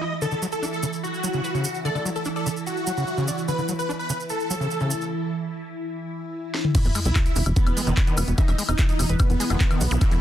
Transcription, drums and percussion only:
0.22 maracas medium
0.31 maracas soft
0.42 maracas medium
0.52 maracas soft
0.63 maracas soft
0.73 maracas soft
0.83 maracas medium
0.93 maracas soft
1.04 maracas soft
1.14 maracas soft
1.24 maracas medium
1.33 maracas soft
1.44 maracas soft
1.55 maracas soft
1.64 maracas medium
1.74 maracas soft
1.85 maracas soft
1.95 maracas soft
2.06 maracas medium
2.16 maracas soft
2.25 maracas soft
2.36 maracas soft
2.46 maracas medium
2.57 maracas soft
2.67 maracas soft
2.77 maracas soft
2.87 maracas loud
2.97 maracas soft
3.07 maracas soft
3.18 maracas soft
3.28 maracas medium
3.38 maracas soft
3.48 maracas medium
3.58 maracas soft
3.68 maracas medium
3.79 maracas soft
3.90 maracas soft
4.00 maracas soft
4.09 maracas medium
4.20 maracas soft
4.29 maracas soft
4.40 maracas soft
4.50 maracas medium
4.61 maracas soft
4.71 maracas soft
4.80 maracas soft
4.90 maracas loud
5.01 maracas soft
6.54 snare medium
6.65 mid tom medium
6.75 kick loud
6.75 closed hi-hat medium
6.75 crash loud
6.75 maracas medium
6.85 closed hi-hat soft
6.85 maracas soft
6.95 open hi-hat loud
6.95 high woodblock soft
6.95 maracas loud
7.05 closed hi-hat soft
7.05 maracas soft
7.15 kick loud
7.15 clap loud
7.15 closed hi-hat medium
7.15 high woodblock medium
7.15 maracas soft
7.26 closed hi-hat soft
7.26 maracas soft
7.36 open hi-hat loud
7.36 maracas medium
7.46 closed hi-hat soft
7.46 high woodblock soft
7.46 maracas soft
7.56 kick loud
7.56 closed hi-hat medium
7.56 maracas medium
7.67 closed hi-hat soft
7.67 high woodblock medium
7.67 maracas soft
7.77 open hi-hat loud
7.77 maracas loud
7.87 closed hi-hat soft
7.87 maracas soft
7.97 kick loud
7.97 clap loud
7.97 closed hi-hat medium
7.97 high woodblock soft
7.97 maracas medium
8.07 closed hi-hat soft
8.07 maracas soft
8.17 open hi-hat loud
8.17 high woodblock medium
8.17 maracas loud
8.28 closed hi-hat soft
8.28 maracas soft
8.38 kick loud
8.38 closed hi-hat medium
8.38 maracas medium
8.48 closed hi-hat soft
8.48 high woodblock soft
8.48 maracas soft
8.58 open hi-hat loud
8.58 maracas medium
8.69 closed hi-hat soft
8.69 high woodblock medium
8.69 maracas soft
8.78 kick loud
8.78 clap loud
8.78 closed hi-hat medium
8.78 maracas medium
8.89 closed hi-hat soft
8.89 maracas soft
8.99 open hi-hat loud
8.99 high woodblock soft
8.99 maracas loud
9.09 closed hi-hat soft
9.09 maracas soft
9.19 kick loud
9.19 closed hi-hat medium
9.19 high woodblock medium
9.19 maracas medium
9.30 closed hi-hat soft
9.30 maracas soft
9.40 open hi-hat loud
9.40 maracas loud
9.50 closed hi-hat soft
9.50 high woodblock soft
9.50 maracas soft
9.60 kick loud
9.60 clap loud
9.60 closed hi-hat medium
9.60 maracas medium
9.71 closed hi-hat soft
9.71 high woodblock medium
9.71 maracas soft
9.81 open hi-hat loud
9.81 maracas medium
9.91 closed hi-hat soft
9.91 maracas soft
10.01 kick loud
10.01 closed hi-hat medium
10.01 high woodblock soft
10.01 maracas medium
10.12 closed hi-hat soft
10.12 maracas soft

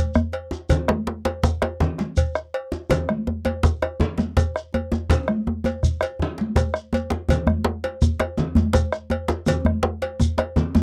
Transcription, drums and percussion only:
0.14 bombo rim medium
0.14 djembe slap soft
0.14 djembe bass medium
0.14 shekere soft
0.32 bombo rim soft
0.32 cowbell soft
0.32 djembe slap soft
0.51 djembe slap medium
0.51 djembe tone medium
0.51 shekere soft
0.69 bombo low loud
0.69 cowbell medium
0.69 djembe bass medium
0.69 low conga medium
0.69 shekere medium
0.88 bombo rim medium
0.88 djembe slap loud
0.88 high conga medium
1.07 djembe slap medium
1.25 cowbell soft
1.25 djembe slap medium
1.43 bombo low medium
1.43 djembe slap loud
1.43 shekere medium
1.62 bombo rim medium
1.62 cowbell soft
1.62 djembe slap medium
1.62 djembe tone medium
1.80 djembe slap medium
1.80 djembe slap soft
1.80 high conga soft
1.80 djembe bass medium
1.80 low conga medium
1.80 shekere soft
1.98 bombo rim soft
1.98 djembe slap medium
1.98 high conga medium
1.98 shekere soft
2.17 bombo low loud
2.17 cowbell soft
2.17 shekere medium
2.35 bombo rim medium
2.35 djembe slap soft
2.35 shekere soft
2.54 bombo rim soft
2.54 cowbell soft
2.54 djembe slap soft
2.72 djembe slap medium
2.72 djembe tone medium
2.72 shekere soft
2.90 bombo low medium
2.90 cowbell medium
2.90 djembe slap loud
2.90 djembe bass medium
2.90 low conga medium
2.90 shekere soft
3.09 bombo rim medium
3.09 high conga medium
3.27 djembe tone medium
3.45 cowbell medium
3.45 djembe slap medium
3.45 djembe tone medium
3.63 bombo low loud
3.63 djembe slap loud
3.63 shekere medium
3.82 bombo rim medium
3.82 cowbell medium
3.82 djembe slap soft
3.82 djembe tone medium
4.00 djembe slap soft
4.00 djembe tone medium
4.00 high conga soft
4.00 djembe bass medium
4.00 low conga medium
4.00 shekere soft
4.18 bombo rim soft
4.18 djembe slap medium
4.18 djembe tone medium
4.18 high conga medium
4.18 shekere soft
4.37 bombo low loud
4.37 cowbell medium
4.37 djembe slap medium
4.37 shekere medium
4.54 bombo rim medium
4.54 djembe slap soft
4.54 shekere soft
4.73 cowbell soft
4.73 djembe slap soft
4.73 djembe tone medium
4.92 djembe slap medium
4.92 djembe tone medium
4.92 shekere soft
5.10 bombo rim soft
5.10 bombo low loud
5.10 cowbell medium
5.10 djembe slap soft
5.10 djembe slap medium
5.10 djembe bass medium
5.10 low conga medium
5.10 shekere medium
5.28 bombo rim medium
5.28 high conga medium
5.47 djembe slap soft
5.47 djembe tone medium
5.64 cowbell medium
5.64 djembe slap medium
5.64 djembe tone medium
5.64 shekere soft
5.83 bombo rim soft
5.83 bombo low medium
5.83 djembe slap soft
5.83 high conga soft
5.83 shekere medium
6.01 bombo rim medium
6.01 cowbell medium
6.01 djembe tone medium
6.01 shekere soft
6.19 djembe slap soft
6.19 djembe bass medium
6.19 low conga medium
6.38 djembe slap medium
6.38 high conga medium
6.56 bombo low loud
6.56 cowbell soft
6.56 djembe slap medium
6.56 shekere medium
6.74 bombo rim medium
6.74 shekere soft
6.93 cowbell medium
6.93 djembe tone medium
6.93 high conga soft
6.93 shekere soft
7.10 djembe slap medium
7.10 djembe tone medium
7.10 high conga soft
7.29 bombo low medium
7.29 cowbell medium
7.29 djembe tone medium
7.29 djembe bass medium
7.29 low conga medium
7.29 shekere soft
7.47 bombo rim medium
7.47 djembe slap soft
7.47 high conga medium
7.47 djembe bass medium
7.64 djembe slap loud
7.84 cowbell medium
7.84 djembe slap medium
8.02 bombo low medium
8.02 djembe tone medium
8.02 shekere medium
8.20 bombo rim medium
8.20 cowbell medium
8.20 djembe slap medium
8.20 djembe slap soft
8.20 djembe tone medium
8.38 djembe slap soft
8.38 djembe tone medium
8.38 high conga soft
8.38 djembe bass medium
8.38 low conga medium
8.38 shekere soft
8.55 bombo rim soft
8.55 djembe slap medium
8.55 high conga medium
8.55 djembe bass medium
8.55 shekere soft
8.73 bombo low loud
8.73 cowbell medium
8.73 djembe slap medium
8.73 shekere medium
8.93 bombo rim medium
8.93 djembe slap soft
8.93 shekere soft
9.10 bombo rim soft
9.10 cowbell medium
9.10 djembe slap soft
9.10 djembe tone medium
9.28 djembe slap medium
9.28 djembe tone medium
9.28 shekere soft
9.46 bombo low medium
9.46 cowbell medium
9.46 djembe tone medium
9.46 djembe bass medium
9.46 low conga medium
9.46 shekere medium
9.65 bombo rim medium
9.65 high conga medium
9.65 djembe bass medium
9.83 djembe slap loud
10.02 cowbell medium
10.02 djembe slap medium
10.20 bombo low medium
10.20 djembe tone medium
10.20 shekere medium
10.38 bombo rim medium
10.38 cowbell medium
10.38 djembe slap soft
10.38 djembe slap medium
10.38 djembe tone medium
10.56 djembe slap soft
10.56 djembe tone medium
10.56 high conga soft
10.56 djembe bass medium
10.56 low conga medium
10.56 shekere soft
10.75 bombo rim soft
10.75 djembe slap medium
10.75 high conga medium
10.75 djembe bass medium
10.75 shekere soft

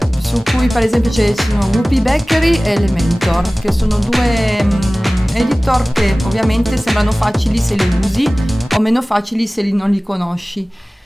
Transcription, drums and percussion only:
0.02 kick loud
0.02 closed hi-hat medium
0.13 closed hi-hat medium
0.25 open hi-hat loud
0.36 closed hi-hat medium
0.47 kick loud
0.47 clap loud
0.47 closed hi-hat medium
0.59 closed hi-hat medium
0.70 open hi-hat loud
0.82 closed hi-hat medium
0.93 kick loud
0.93 closed hi-hat medium
1.05 closed hi-hat medium
1.16 open hi-hat loud
1.28 closed hi-hat medium
1.39 kick loud
1.39 clap loud
1.39 closed hi-hat medium
1.51 closed hi-hat medium
1.62 open hi-hat loud
1.73 closed hi-hat medium
1.85 kick loud
1.85 closed hi-hat medium
1.96 closed hi-hat medium
2.08 open hi-hat loud
2.19 closed hi-hat medium
2.31 kick loud
2.31 clap loud
2.31 closed hi-hat medium
2.42 closed hi-hat medium
2.54 open hi-hat loud
2.65 closed hi-hat medium
2.76 kick loud
2.76 closed hi-hat medium
2.88 closed hi-hat medium
2.99 open hi-hat loud
3.11 closed hi-hat medium
3.22 kick loud
3.22 clap loud
3.22 closed hi-hat medium
3.34 closed hi-hat medium
3.45 open hi-hat loud
3.57 closed hi-hat medium
3.68 kick loud
3.68 closed hi-hat medium
3.80 closed hi-hat medium
3.91 open hi-hat loud
4.02 closed hi-hat medium
4.14 kick loud
4.14 clap loud
4.14 closed hi-hat medium
4.25 closed hi-hat medium
4.37 open hi-hat loud
4.48 closed hi-hat medium
4.60 kick loud
4.60 closed hi-hat medium
4.71 closed hi-hat medium
4.83 open hi-hat loud
4.94 closed hi-hat medium
5.05 kick loud
5.05 clap loud
5.05 closed hi-hat medium
5.17 closed hi-hat medium
5.28 open hi-hat loud
5.40 closed hi-hat medium
5.51 kick loud
5.51 closed hi-hat medium
5.63 closed hi-hat medium
5.74 open hi-hat loud
5.86 closed hi-hat medium
5.97 kick loud
5.97 clap loud
5.97 closed hi-hat medium
6.08 closed hi-hat medium
6.20 open hi-hat loud
6.31 closed hi-hat medium
6.43 kick loud
6.43 closed hi-hat medium
6.54 closed hi-hat medium
6.66 open hi-hat loud
6.77 closed hi-hat medium
6.89 kick loud
6.89 clap loud
6.89 closed hi-hat medium
7.00 closed hi-hat medium
7.11 open hi-hat medium
7.23 closed hi-hat medium
7.34 kick loud
7.34 closed hi-hat medium
7.46 closed hi-hat medium
7.57 open hi-hat loud
7.69 closed hi-hat medium
7.80 kick loud
7.80 clap loud
7.80 closed hi-hat medium
7.92 closed hi-hat medium
8.03 open hi-hat loud
8.15 closed hi-hat medium
8.26 kick loud
8.26 closed hi-hat medium
8.38 closed hi-hat medium
8.49 open hi-hat loud
8.60 closed hi-hat medium
8.72 kick loud
8.72 clap loud
8.72 closed hi-hat medium

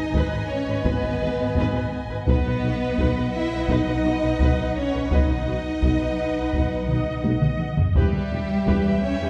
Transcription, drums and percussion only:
0.14 taiko medium
0.85 taiko medium
1.56 taiko medium
2.27 taiko medium
2.98 taiko medium
3.68 taiko medium
4.40 taiko medium
5.11 taiko medium
5.29 taiko mid soft
5.82 taiko medium
6.53 taiko medium
6.89 taiko mid medium
7.24 taiko high medium
7.42 taiko mid medium
7.59 taiko mid medium
7.77 taiko low medium
7.95 taiko medium
8.13 taiko mid soft
8.66 taiko medium

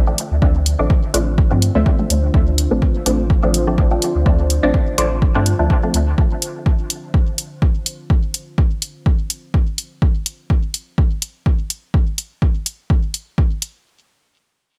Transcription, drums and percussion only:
0.18 closed hi-hat medium
0.42 kick loud
0.66 closed hi-hat medium
0.90 kick loud
1.14 closed hi-hat medium
1.38 kick loud
1.62 closed hi-hat medium
1.86 kick loud
2.10 closed hi-hat medium
2.34 kick loud
2.58 closed hi-hat medium
2.82 kick loud
3.06 closed hi-hat medium
3.30 kick loud
3.54 closed hi-hat medium
3.78 kick loud
4.02 closed hi-hat medium
4.26 kick loud
4.50 closed hi-hat medium
4.74 kick loud
4.98 closed hi-hat medium
5.22 kick loud
5.46 closed hi-hat medium
5.70 kick loud
5.94 closed hi-hat medium
6.18 kick loud
6.42 closed hi-hat medium
6.66 kick loud
6.90 closed hi-hat medium
7.14 kick loud
7.38 closed hi-hat medium
7.62 kick loud
7.86 closed hi-hat medium
8.10 kick loud
8.34 closed hi-hat medium
8.58 kick loud
8.82 closed hi-hat medium
9.06 kick loud
9.30 closed hi-hat medium
9.54 kick medium
9.78 closed hi-hat medium
10.02 kick loud
10.26 closed hi-hat medium
10.50 kick medium
10.74 closed hi-hat medium
10.98 kick loud
11.22 closed hi-hat medium
11.46 kick medium
11.70 closed hi-hat medium
11.94 kick loud
12.18 closed hi-hat medium
12.42 kick loud
12.66 closed hi-hat medium
12.90 kick loud
13.14 closed hi-hat medium
13.38 kick loud
13.62 closed hi-hat medium

